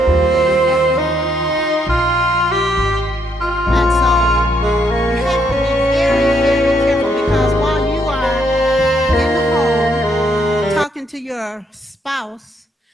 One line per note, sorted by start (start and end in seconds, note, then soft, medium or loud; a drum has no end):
0.00 0.99 C4 medium
0.00 3.64 F4 medium
0.06 1.53 D#2 medium
0.06 3.68 G3 soft
0.06 3.69 A#3 soft
0.06 3.67 C4 soft
0.06 3.69 F4 soft
0.06 3.65 D#5 medium
0.06 3.65 G5 medium
0.06 3.64 C6 medium
0.98 1.88 D#4 medium
1.56 muted upright bass stroke soft
1.87 2.73 A#1 medium
1.87 2.53 F4 medium
2.51 3.04 G4 loud
2.77 3.64 G#1 medium
3.41 4.56 F4 medium
3.67 5.44 A#1 medium
3.67 5.50 C#3 soft
3.67 5.48 G#3 medium
3.67 5.49 C4 soft
3.67 5.48 A#4 medium
3.67 5.48 F5 medium
3.67 5.47 G#5 medium
3.71 5.51 F4 medium
3.71 7.27 C#6 medium
4.62 4.93 G#3 medium
4.91 5.23 A#3 medium
5.21 5.53 C4 medium
5.46 6.94 A1 medium
5.46 7.26 B4 medium
5.46 10.84 G5 medium
5.46 7.26 A5 medium
5.52 7.04 C#4 medium
6.09 7.29 B3 medium
6.09 7.30 C#4 soft
6.09 7.30 E4 soft
6.09 7.30 G4 medium
6.98 muted upright bass stroke soft
7.02 7.90 G#3 medium
7.27 8.73 G#1 medium
7.27 10.84 A#3 medium
7.27 10.84 C4 medium
7.27 10.84 A#5 medium
7.27 10.84 C6 medium
7.32 9.08 D#4 medium
7.32 10.84 G4 medium
8.23 9.15 C4 medium
8.79 9.07 D#2 medium
9.08 10.84 D#2 medium
9.08 10.84 D#4 soft
9.08 10.84 F4 soft
9.13 10.05 A#3 medium
9.13 10.84 A#4 soft
10.03 10.64 G#3 medium
10.62 10.84 G3 medium